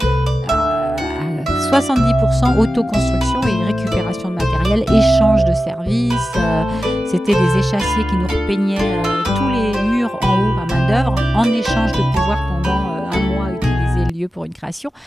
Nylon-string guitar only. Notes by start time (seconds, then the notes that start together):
0.03 A4 B4 C5
0.52 D3
1.00 D4 E4 F#4
1.48 D4 E4 F#4
1.98 C3
2.47 E3 C4 G4
2.95 C4 E4 G4
3.44 A3
3.91 E4 A4 C5
4.40 E4 A4 C5
4.89 C4
5.38 G4 C5 E5
5.86 G4 C5 E5
6.36 A3
6.84 C4 A4 B4
7.35 A4 C5
7.83 D3
8.31 D4 F4 A4
8.80 D4 F4 A4
9.28 G3
9.75 F4 G4 D5
10.23 F4 G4 B4
10.71 C3
11.19 C4 D4 E4
11.68 C4 D4 E4
12.17 C#3
12.66 A3 C#4 G4
13.14 A3 C#4 G4
13.63 B2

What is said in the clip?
à 70% autoconstruction et récupération de matériel, échange de services. Euh, c'était des échassiers qui nous repeignaient euh, tous les murs en haut à main d'œuvre en échange de pouvoir pendant euh, un mois utiliser le lieu pour une création.